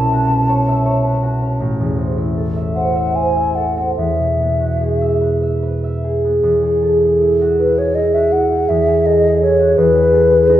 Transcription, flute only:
0.00 1.60 A5 medium
2.76 3.17 F#5 medium
3.16 3.57 G#5 medium
3.55 3.96 F#5 soft
3.97 5.18 E5 soft
7.59 7.80 B4 medium
7.78 7.96 C#5 medium
7.95 8.16 D#5 medium
8.14 8.34 E5 medium
8.32 8.70 F#5 medium
8.69 9.08 E5 medium
9.06 9.41 D#5 medium
9.42 9.79 C#5 medium
9.77 10.60 B4 medium

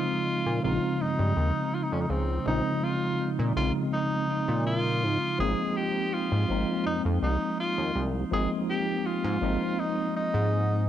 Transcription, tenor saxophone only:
0.00 0.64 F4 loud
0.64 1.03 F4 loud
1.01 1.75 D#4 loud
1.74 1.84 F4 medium
1.83 1.94 D#4 medium
1.92 2.02 C#4 medium
2.01 2.12 D#4 medium
2.10 2.47 C4 medium
2.48 2.85 D#4 loud
2.83 3.30 F4 loud
3.56 3.72 F4 loud
3.93 4.62 D#4 loud
4.66 5.36 F4 loud
5.40 5.78 G#4 loud
5.77 6.15 G4 loud
6.13 6.86 F4 loud
6.86 7.02 D#4 loud
7.23 7.57 D#4 loud
7.60 8.03 F4 loud
8.33 8.49 G#4 loud
8.70 9.07 G4 loud
9.06 9.81 F4 loud
9.79 10.16 D#4 loud
10.16 10.85 D#4 loud

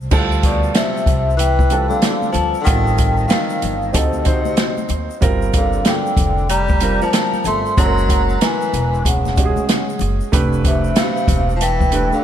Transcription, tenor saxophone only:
0.44 0.73 B2 medium
0.75 1.35 C3 medium
1.37 1.86 E3 medium
1.88 2.30 D3 medium
2.32 2.59 F3 medium
2.61 2.63 D3 medium
2.61 3.25 D#3 medium
3.28 3.89 D#3 medium
3.93 4.85 C3 medium
5.56 5.85 D3 medium
5.88 6.47 D3 medium
6.50 6.98 G3 medium
7.02 7.43 F3 medium
7.46 7.76 A3 medium
7.77 8.37 F#3 medium
8.42 9.01 E3 medium
9.05 9.97 C#3 medium
10.66 10.95 C3 medium
10.98 11.52 C3 medium
11.56 11.60 F3 medium
11.62 12.10 E3 medium
12.13 12.23 D3 medium

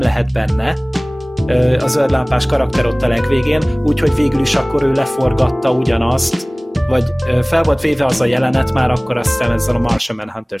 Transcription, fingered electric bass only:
0.06 1.35 C2 loud
1.40 1.77 D2 medium
2.30 2.67 C2 medium
2.75 3.12 G#1 medium
3.20 3.57 F#1 medium
3.64 4.54 G1 loud
4.54 4.91 A1 medium
5.25 5.40 G1 medium
5.88 6.25 E1 medium
6.77 8.27 F1 medium
8.56 8.93 F1 medium
9.46 9.83 G1 medium
9.91 9.98 A#1 loud

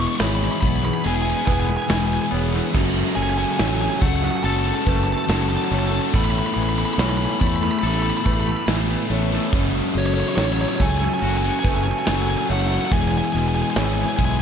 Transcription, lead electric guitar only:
0.00 0.07 C#6 loud
0.07 0.15 C#6 medium
0.15 0.19 C#6 loud
0.20 0.28 B5 loud
0.28 0.35 B5 medium
0.35 0.43 B5 loud
0.44 0.51 B5 medium
0.51 0.60 B5 loud
0.61 0.67 B5 medium
0.68 0.76 B5 loud
0.76 0.84 B5 medium
0.85 0.93 B5 medium
0.94 1.02 B5 medium
1.07 1.14 G#5 medium
1.15 1.21 G#5 medium
1.22 1.29 G#5 medium
1.30 1.36 G#5 medium
1.37 1.44 G#5 medium
1.46 1.52 G#5 medium
1.53 1.60 G#5 medium
1.60 1.67 G#5 medium
1.67 1.75 G#5 medium
1.77 1.82 G#5 medium
1.82 1.90 G#5 medium
1.91 1.98 G#5 medium
1.98 2.06 G#5 medium
2.06 2.13 G#5 medium
2.13 2.21 G#5 medium
2.22 2.30 G#5 medium
3.15 3.23 G#5 medium
3.23 3.29 G#5 medium
3.30 3.37 G#5 medium
3.38 3.44 G#5 medium
3.45 3.52 G#5 medium
3.53 3.60 G#5 medium
3.60 3.67 G#5 medium
3.68 3.74 G#5 medium
3.75 3.81 G#5 medium
3.81 3.89 G#5 medium
3.90 3.98 G#5 medium
4.01 4.07 F#5 loud
4.07 4.15 F#5 medium
4.16 4.23 F#5 medium
4.24 4.30 F#5 medium
4.31 4.37 F#5 medium
4.37 4.43 F#5 medium
4.44 4.50 A5 loud
4.50 4.58 A5 medium
4.59 4.65 A5 medium
4.66 4.73 A5 medium
4.74 4.82 A5 loud
4.82 4.88 A5 medium
4.89 4.96 A5 loud
4.96 5.03 A5 medium
5.04 5.11 A5 loud
5.12 5.18 A5 medium
5.18 5.24 A5 loud
5.25 5.32 A5 medium
5.34 5.41 A5 loud
5.41 5.49 A5 medium
5.49 5.56 A5 medium
5.57 5.64 A5 medium
5.64 5.71 A5 medium
5.71 5.78 A5 medium
5.79 5.86 A5 medium
5.87 5.94 A5 medium
5.94 6.01 A5 medium
6.02 6.09 A5 medium
6.16 6.23 B5 loud
6.25 6.30 B5 medium
6.30 6.38 B5 medium
6.38 6.46 B5 medium
6.46 6.54 B5 loud
6.54 6.62 B5 medium
6.63 6.69 B5 medium
6.69 6.77 B5 medium
6.78 6.85 B5 medium
6.85 6.93 B5 medium
6.93 7.00 B5 loud
7.00 7.08 B5 medium
7.09 7.17 B5 loud
7.17 7.24 B5 medium
7.25 7.31 B5 loud
7.32 7.40 B5 medium
7.40 7.47 B5 loud
7.47 7.55 B5 medium
7.56 7.62 B5 loud
7.63 7.71 B5 medium
7.71 7.79 B5 loud
7.79 7.87 B5 medium
7.87 7.94 B5 loud
7.94 8.02 B5 medium
8.02 8.10 B5 loud
8.10 8.17 B5 medium
8.17 8.25 B5 medium
8.26 8.33 B5 medium
8.34 8.40 B5 medium
8.41 8.48 B5 medium
8.49 8.56 B5 medium
8.57 8.64 B5 medium
9.98 10.06 C#5 medium
10.06 10.14 C#5 medium
10.14 10.20 C#5 medium
10.20 10.28 C#5 medium
10.29 10.35 C#5 medium
10.36 10.44 C#5 medium
10.45 10.52 C#5 medium
10.52 10.60 C#5 medium
10.61 10.68 C#5 medium
10.69 10.76 C#5 medium
10.76 10.84 C#5 medium
10.82 10.89 G#5 loud
10.90 10.97 G#5 medium
10.98 11.04 G#5 loud
11.05 11.12 G#5 medium
11.14 11.19 G#5 loud
11.20 11.28 G#5 medium
11.29 11.36 G#5 loud
11.37 11.43 G#5 loud
11.43 11.51 G#5 loud
11.51 11.59 G#5 loud
11.59 11.67 G#5 loud
11.68 11.75 G#5 loud
11.75 11.83 G#5 loud
11.84 11.91 G#5 loud
11.91 11.98 G#5 loud
11.99 12.06 G#5 loud
12.06 12.14 G#5 loud
12.15 12.22 G#5 loud
12.22 12.30 G#5 loud
12.30 12.38 G#5 loud
12.38 12.46 G#5 loud
12.52 12.60 F#5 loud
12.60 12.67 F#5 medium
12.67 12.76 F#5 loud
12.77 12.85 F#5 medium
12.85 12.93 F#5 medium
12.93 13.01 G#5 loud
13.02 13.08 G#5 medium
13.08 13.16 G#5 medium
13.18 13.24 G#5 medium
13.25 13.32 G#5 medium
13.32 13.38 G#5 medium
13.39 13.47 G#5 medium
13.48 13.54 G#5 medium
13.55 13.62 G#5 medium
13.62 13.70 G#5 medium
13.70 13.77 G#5 medium
13.78 13.85 G#5 medium
13.86 13.93 G#5 loud
13.94 14.01 G#5 medium
14.02 14.08 G#5 loud
14.09 14.16 G#5 medium
14.17 14.24 G#5 loud
14.25 14.31 G#5 medium
14.32 14.39 G#5 loud

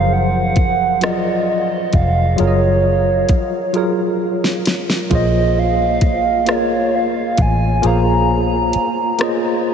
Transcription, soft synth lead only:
0.00 0.14 F5 loud
0.13 1.05 F#5 loud
1.03 1.48 D#5 medium
1.49 1.96 D#5 medium
1.95 2.41 F5 medium
2.40 4.21 C#5 medium
5.14 5.60 D#5 medium
5.59 6.52 F5 loud
6.50 6.97 C#5 medium
6.95 7.43 F5 medium
7.41 7.88 G#5 loud
7.86 9.67 A#5 loud

